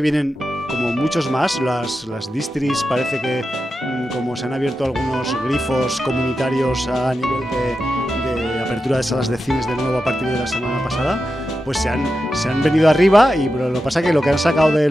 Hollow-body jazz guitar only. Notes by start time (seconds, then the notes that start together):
0.40 G2 D3 G3 B3 D4 G4
0.68 G2 D3 G3 B3 D4 G4
0.97 G2 D3 G3 B3 D4 G4
1.24 G2 D3 G3 B3 D4 G4
1.54 E3 B3 E4 G4
1.83 E3 B3 E4 G4
2.11 E3 B3 E4 G4
2.39 E3 B3 E4 G4
2.67 A2 E3 G3 C#4 E4 A4
2.96 A2 E3 G3 C#4 E4 A4
3.24 A2 E3 G3 C#4 E4 A4
3.53 A2 E3 G3 C#4 E4 A4
3.81 D3 A3 C4 F#4 A4
4.10 D3 A3 C4 F#4 A4
4.37 D3 A3 C4 F#4 A4
4.65 D3 A3 C4 F#4 A4
4.94 D3 G3 B3 D4 G4
5.23 D3 G3 B3 D4 G4
5.52 D3 G3 B3 D4 G4
5.80 D3 G3 B3 D4 G4
6.08 E3 B3 E4 G4
6.36 E3 B3 E4 G4
6.65 E3 B3 E4 G4
6.93 E3 B3 E4 G4
7.22 E3 G3 C#4 E4 A4
7.51 E3 G3 C#4 E4 A4
7.78 E3 G3 C#4 E4 A4
8.07 E3 G3 C#4 E4 A4
8.36 D3 A3 C4 F#4 A4
8.64 D3 A3 C4 F#4 A4
8.93 D3 A3 C4 F#4 A4
9.22 D3 A3 C4 F#4 A4
9.50 G3 B3 E4 G4
9.77 G3 B3 E4 G4
10.06 G3 B3 E4 G4
10.34 G3 B3 E4 G4
10.63 C3 G3 B3 E4 G4
10.91 C3 G3 B3 E4 G4
11.20 C3 G3 B3 E4 G4
11.48 C3 G3 B3 E4 G4
11.76 D3 F#3 A3 D4 F#4
12.04 D3 F#3 A3 D4 F#4
12.33 D3 F#3 A3 D4 F#4
12.62 D3 F#3 A3 D4 F#4
12.90 D3 F#3 B3 D4 G4
13.18 D3 F#3 B3 D4 G4
13.47 D3 F#3 B3 D4 G4
13.74 D3 F#3 B3 D4 G4
14.01 D3 G3 B3 D4 G4
14.31 D3 G3 B3 D4 G4
14.59 D3 G3 B3 D4 G4